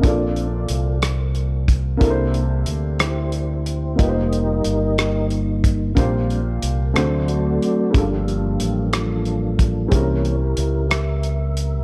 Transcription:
<<
  \new Staff \with { instrumentName = "Tonewheel organ" } { \time 6/8 \key bes \major \tempo 4. = 61 << { d''4 r2 | r4. c''4. | ees''2 r4 | r2 d''4 |
g'4. a'4. | bes'4. bes'4. | } \\ { <f' a'>4. r4. | r4. <e' g'>4. | <g' bes'>2 r4 | r2 <fis' a'>4 |
<bes d'>4. <d' f'>4. | e'4. e''4. | } >> }
  \new Staff \with { instrumentName = "Tonewheel organ" } { \time 6/8 \key bes \major <bes c' d'>8 r2 r8 | <bes d' e' a'>8 r2 r8 | <g bes ees'>2. | <g c' d'>8 r4 <fis a c'>4. |
<f g>2. | <e bes des''>8 r2 r8 | }
  \new Staff \with { instrumentName = "Upright piano" } { \time 6/8 \key bes \major <bes d' f' a' d''>2. | <bes d' e' a' bes' c''>2. | <bes ees' f' g' ces'' c''>2. | <bes d' f' g' c''>4. <a c' d' fis' c''>4. |
<g bes d' f' a'>2. | <g c' des' e' bes'>2. | }
  \new Staff \with { instrumentName = "Upright piano" } { \clef bass \time 6/8 \key bes \major bes,4. r4. | c4. r4. | r2. | bes,4. d4. |
g,4. r4. | c4. r4. | }
  \new Staff \with { instrumentName = "Fingered electric bass" } { \clef bass \time 6/8 \key bes \major bes,,4 c,2 | r4 d,2 | f,,4 g,,2 | bes,,4 c,8 d,4 r8 |
g,,4 a,,2 | c,4 des,2 | }
  \new DrumStaff \with { instrumentName = "Drums" } \drummode { \time 6/8 <hh bd>8 hh8 hh8 <hh ss>8 hh8 <hh bd>8 | <hh bd>8 hh8 hh8 <hh ss>8 hh8 hh8 | <hh bd>8 hh8 hh8 <hh ss>8 hh8 <hh bd>8 | <hh bd>8 hh8 hh8 <hh ss>8 hh8 hh8 |
<hh bd>8 hh8 hh8 <hh ss>8 hh8 <hh bd>8 | <hh bd>8 hh8 hh8 <hh ss>8 hh8 hh8 | }
>>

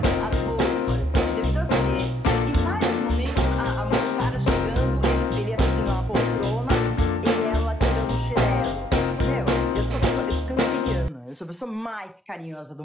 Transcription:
<<
  \new Staff \with { instrumentName = "Grand piano" } { \time 4/4 \key f \mixolydian \tempo 4 = 108 << { r1 | r2 r8 c''8 a''4 | r1 | r2 r8 bes''8 a''16 g''16 f''8 |
r1 | } \\ { <c' ees' f' bes'>8 <c' ees' f' bes'>8 <c' ees' f' bes'>8 r8 <c' ees' f' bes'>8 r8 <c' ees' f' bes'>8 r8 | <bes d' f' a'>8 <bes d' f' a'>8 <bes d' f' a'>8 r8 <c' ees' g' bes'>8 r8 <c' ees' g' bes'>8 r8 | <c' ees' f' bes'>8 <c' ees' f' bes'>8 <c' ees' f' bes'>8 r8 <c' ees' f' bes'>8 r8 <c' ees' f' bes'>8 r8 | <bes d' f' a'>8 <bes d' f' a'>8 <bes d' f' a'>8 r8 <c' ees' g' bes'>8 r8 <c' ees' g' bes'>8 r8 |
<c' ees' f' bes'>8 <c' ees' f' bes'>8 <c' ees' f' bes'>8 r8 <c' ees' f' bes'>8 r8 <c' ees' f' bes'>8 r8 | } >> }
  \new Staff \with { instrumentName = "Upright bass" } { \clef bass \time 4/4 \key f \mixolydian f,,8 c,8. r16 bes,,16 d,8. c,8 c,8 b,,8 | bes,,8 f,4 d,8 c,8 bes,,8. r16 bes,,16 c,16 | f,,8 c,4 bes,,8 c,8 bes,,8 bes,,8 b,,8 | bes,,8 f,4 d,8 c,8 bes,,8 bes,,8 ges,,8 |
f,,8 c,4 bes,,4 d,4 c,8 | }
  \new DrumStaff \with { instrumentName = "Drums" } \drummode { \time 4/4 <hh bd sn>8 <hh bd>8 <hh sn>8 hh8 <hh bd sn>16 hh16 hh8 <hh sn>8 hh8 | <hh bd sn>8 <hh bd>8 <hh sn>8 hh16 sn16 <hh bd sn>16 hh16 hh8 <hh sn>16 hh16 hh8 | <hh bd sn>8 <hh bd>8 <hh sn>8 hh8 <hh bd sn>8 hh8 <hh sn>8 hh8 | <hh bd sn>8 <hh bd>8 <hh sn>8 hh8 <hh bd sn>16 hh16 hh8 <hh sn>8 hh8 |
<hh bd sn>8 <hh bd>8 <hh sn>8 hh16 sn16 <hh bd sn>16 hh16 hh8 <hh sn>16 hh16 hh8 | }
>>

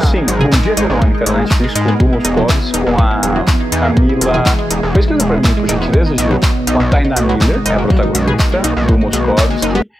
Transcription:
<<
  \new Staff \with { instrumentName = "Synth arpeggio sound" } { \time 4/4 \key e \lydian \tempo 4 = 122 <ais ais'>16 <dis' dis''>16 <fis fis'>16 <gis' gis''>16 <dis' dis''>16 <gis gis'>16 <dis' dis''>16 <gis gis'>16 <dis' dis''>16 <dis' dis''>16 <gis gis'>16 r16 <dis' dis''>16 <gis gis'>16 <dis' dis''>16 <b b'>16 | <gis gis'>16 <e' e''>16 <dis' dis''>16 <fis fis'>16 <e' e''>16 r16 <dis' dis''>16 <fis fis'>16 <b b'>16 <e' e''>16 <fis fis'>16 <fis fis'>16 <e' e''>16 <dis' dis''>16 <dis' dis''>16 <ais ais'>16 | <ais ais'>16 <e' e''>16 <fis fis'>16 <gis' gis''>16 <e' e''>16 <gis gis'>16 <dis' dis''>16 <gis gis'>16 <dis' dis''>16 <e' e''>16 <gis gis'>16 r16 <e' e''>16 <gis gis'>16 <dis' dis''>16 <b b'>16 | <gis gis'>16 <dis' dis''>16 <dis' dis''>16 <fis fis'>16 <dis' dis''>16 r16 <dis' dis''>16 <fis fis'>16 <b b'>16 <dis' dis''>16 <fis fis'>16 <fis fis'>16 <dis' dis''>16 <dis' dis''>16 <dis' dis''>16 <ais ais'>16 |
<ais ais'>16 <dis' dis''>16 <fis fis'>16 <gis' gis''>16 <dis' dis''>16 <gis gis'>16 <dis' dis''>16 <gis gis'>16 <dis' dis''>16 <dis' dis''>16 <gis gis'>16 r16 <dis' dis''>16 <gis gis'>16 <dis' dis''>16 <b b'>16 | }
  \new Staff \with { instrumentName = "Ambient pad" } { \time 4/4 \key e \lydian << { <gis gis' ais'>1 | <e gis'>1~ | <e gis'>1 | <dis fis'>1~ |
<dis fis'>1 | } \\ { dis'1 | b,1~ | b,1~ | b,1~ |
b,1 | } >> }
  \new Staff \with { instrumentName = "Analog polysynth" } { \time 4/4 \key e \lydian fis4 gis2. | b2. b4~ | b4 gis2. | b2. gis4~ |
gis4 ais2. | }
  \new Staff \with { instrumentName = "Analog synth bass" } { \clef bass \time 4/4 \key e \lydian r8 gis,,16 r8. gis,,16 gis,,16 r8 gis,,16 r8. gis,16 r16 | r8 e,,16 r8. e,,16 e,,16 r8 e,,16 r8. e,16 r16 | r8 e,,16 r8. e,,16 e,,16 r8 e,,16 r8. e,,16 r16 | r8 b,,16 r8. b,,16 b,,16 r8 b,,16 r8. fis,,16 r16 |
r8 b,,16 r8. b,,16 b,,16 r8 b,,16 r8. fis,,16 r16 | }
  \new DrumStaff \with { instrumentName = "Drums" } \drummode { \time 4/4 bd8 hh16 toml16 <hc bd>8 hh8 bd8 hh8 <hc bd>8 hh8 | bd8 hh16 toml16 <hc bd>8 hh8 bd8 hh8 <hc bd>8 hh8 | bd8 hh16 toml16 <hc bd>8 hh8 bd8 hh8 <hc bd>8 hh8 | bd8 hh16 toml16 <hc bd>8 hh8 bd8 hh8 <hc bd>8 hh8 |
bd8 hh16 toml16 <hc bd>8 hh8 bd8 hh8 <hc bd>8 hh8 | }
>>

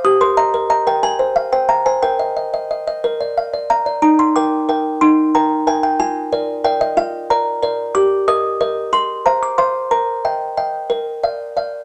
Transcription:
\new Staff \with { instrumentName = "Music box" } { \time 6/8 \key ees \major \tempo 4. = 61 << { ees'''16 c'''16 bes''8 bes''16 g''16 aes''8 f''16 g''16 bes''16 aes''16 | g''4. r4 bes''8 | bes''16 c'''16 d'''4 c'''8 bes''8 aes''16 g''16 | aes''4 g''16 ees''16 f''8 bes''8 r8 |
d'''8 ees'''4 c'''8 bes''16 d'''16 c'''8 | bes''2~ bes''8 r8 | } \\ { g'16 bes'16 ees''16 bes'16 ees''16 bes'16 aes'16 c''8 c''16 f''16 c''16 | bes'16 ees''16 ees''16 ees''16 ees''16 ees''16 bes'16 d''16 f''16 d''16 f''16 d''16 | ees'8 <bes' g''>8 <bes' g''>8 ees'8 <bes' g''>8 <bes' g''>8 | f'8 <bes' d''>8 <bes' d''>8 f'8 <bes' d''>8 <bes' d''>8 |
g'8 <bes' ees''>8 <bes' ees''>8 aes'8 <c'' f''>8 <c'' f''>8 | bes'8 <ees'' g''>8 <ees'' g''>8 bes'8 <d'' f''>8 <d'' f''>8 | } >> }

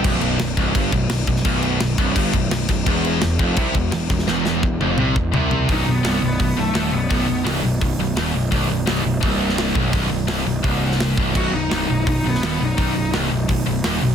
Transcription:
<<
  \new Staff \with { instrumentName = "Lead electric guitar" } { \time 4/4 \tempo 4 = 170 r1 | r1 | r1 | r1 |
dis'8 b4 b4 a4 b8~ | b4 r2. | r1 | r1 |
fis'8 dis'4. dis'8 b4 dis'8~ | dis'4 r2. | }
  \new Staff \with { instrumentName = "Distorted electric guitar" } { \clef bass \time 4/4 b,,4 b,,8 c,8 g,8 b,,8 b,,8 b,,8 | b,,4 b,,8 c,8 g,8 b,,8 b,,8 b,,8 | e,4 e,8 f,8 c8 e,8 e,8 e,8 | e,4 e,8 f,8 c8 e,8 c4 |
b,,8 b,,8 c,8 b,,8 b,,8 b,,8 dis,8 b,,8 | b,,8 b,,8 c,8 b,,8 b,,8 b,,8 dis,8 b,,8 | b,,8 b,,8 c,8 b,,8 c,4. b,,8 | b,,8 b,,8 c,8 b,,8 c,4. b,,8 |
b,,8 b,,8 c,8 b,,8 b,,8 b,,8 dis,8 b,,8 | b,,8 b,,8 c,8 b,,8 b,,8 b,,8 dis,8 b,,8 | }
  \new Staff \with { instrumentName = "Distorted electric guitar" } { \clef bass \time 4/4 b,,4 b,,8 c,8 g,8 b,,8 b,,8 b,,8 | b,,4 b,,8 c,8 g,8 b,,8 b,,8 b,,8 | e,4 e,8 f,8 c8 e,8 e,8 e,8 | e,4 e,8 f,8 c8 e,8 c4 |
b,,8 b,,8 c,8 b,,8 b,,8 b,,8 dis,8 b,,8 | b,,8 b,,8 c,8 b,,8 b,,8 b,,8 dis,8 b,,8 | b,,8 b,,8 c,8 b,,8 c,4. b,,8 | b,,8 b,,8 c,8 b,,8 c,4. b,,8 |
b,,8 b,,8 c,8 b,,8 b,,8 b,,8 dis,8 b,,8 | b,,8 b,,8 c,8 b,,8 b,,8 b,,8 dis,8 b,,8 | }
  \new Staff \with { instrumentName = "Distorted electric guitar" } { \clef bass \time 4/4 r1 | r1 | e,4 e,8 f,8 c8 e,8 e,8 e,8 | e,4 e,8 f,8 c8 e,8 c4 |
b,,8 b,,8 c,8 b,,8 b,,8 b,,8 dis,8 b,,8 | b,,8 b,,8 c,8 b,,8 b,,8 b,,8 dis,8 b,,8 | b,,8 b,,8 c,8 b,,8 c,4. b,,8 | b,,8 b,,8 c,8 b,,8 c,4. b,,8 |
b,,8 b,,8 c,8 b,,8 b,,8 b,,8 dis,8 b,,8 | b,,8 b,,8 c,8 b,,8 b,,8 b,,8 dis,8 b,,8 | }
  \new Staff \with { instrumentName = "Picked electric bass" } { \clef bass \time 4/4 b,,,4 b,,,8 c,,8 g,,8 b,,,8 b,,,8 b,,,8 | b,,,4 b,,,8 c,,8 g,,8 b,,,8 b,,,8 b,,,8 | e,,4 e,,8 f,,8 c,8 e,,8 e,,8 e,,8 | e,,4 e,,8 f,,8 c,8 e,,8 c,4 |
b,,,8 b,,,8 c,,8 b,,,8 b,,,8 b,,,8 dis,,8 b,,,8 | b,,,8 b,,,8 c,,8 b,,,8 b,,,8 b,,,8 dis,,8 b,,,8 | b,,,8 b,,,8 c,,8 b,,,8 c,,4. b,,,8 | b,,,8 b,,,8 c,,8 b,,,8 c,,4. b,,,8 |
b,,,8 b,,,8 c,,8 b,,,8 b,,,8 b,,,8 dis,,8 b,,,8 | b,,,8 b,,,8 c,,8 b,,,8 b,,,8 b,,,8 dis,,8 b,,,8 | }
  \new DrumStaff \with { instrumentName = "Drums" } \drummode { \time 4/4 <cymc bd>8 cymc8 <cymc sn>8 <cymc bd>8 <cymc bd>8 <cymc bd>8 <cymc sn>8 <cymc bd>16 sn16 | <cymc bd>8 cymc8 <cymc sn>8 <cymc bd>8 <cymc bd>8 <cymc bd>8 <cymc sn>8 <cymc bd sn>8 | <cymc bd>8 cymc8 <cymc sn>8 <cymc bd>8 <cymc bd>8 <cymc bd>8 <cymc sn>8 <cymc bd sn>16 sn16 | sn8 sn8 bd8 tommh8 toml8 bd8 tomfh8 tomfh8 |
<hho bd>4 <hho sn>4 <hho bd>4 <hho sn>4 | <hho bd>4 <hho sn>4 <hho bd>4 <hho sn>4 | <hho bd>4 <hho sn>4 <hho bd>8. sn16 <hho sn>8 bd8 | <hho bd>4 <hho sn>4 <hho bd>8. sn16 <hho sn>8 bd8 |
<cymc bd>4 <hho sn>4 <hho bd>8. sn16 <hho sn>4 | <hho bd>4 <hho sn>4 <hho bd>4 <hho sn>4 | }
>>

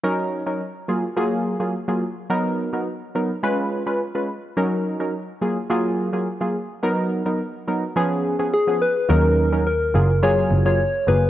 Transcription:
<<
  \new Staff \with { instrumentName = "Soft synth lead" } { \time 4/4 \key fis \major \tempo 4 = 106 r1 | r1 | r1 | r2. gis'8 b'8 |
ais'4 ais'4 cis''8. cis''8. b'8 | }
  \new Staff \with { instrumentName = "Synth keys" } { \time 4/4 \key fis \major <fis cis' dis' ais'>8. <fis cis' dis' ais'>16 r8 <fis ais eis' gis'>16 r16 <fis ais eis' gis'>8. <fis ais eis' gis'>16 r16 <fis ais eis' gis'>16 r8 | <fis b dis' ais'>8. <fis b dis' ais'>16 r8 <fis b dis' ais'>16 r16 <gis cis' eis' b'>8. <gis cis' eis' b'>16 r16 <gis cis' eis' b'>16 r8 | <fis cis' dis' ais'>8. <fis cis' dis' ais'>16 r8 <fis ais eis' gis'>16 r16 <fis ais eis' gis'>8. <fis ais eis' gis'>16 r16 <fis ais eis' gis'>16 r8 | <fis b dis' ais'>8. <fis b dis' ais'>16 r8 <fis b dis' ais'>16 r16 <eis b cis' gis'>8. <eis b cis' gis'>16 r16 <eis b cis' gis'>16 r8 |
<fis cis' dis' ais'>8. <fis cis' dis' ais'>16 r8 <fis ais eis' gis'>16 r16 <fis ais eis' gis'>8. <fis ais eis' gis'>16 r8 <fis ais eis' gis'>16 r16 | }
  \new Staff \with { instrumentName = "Double bass" } { \clef bass \time 4/4 \key fis \major r1 | r1 | r1 | r1 |
dis,4. fis,,4 fis,,8 r8 fis,,8 | }
>>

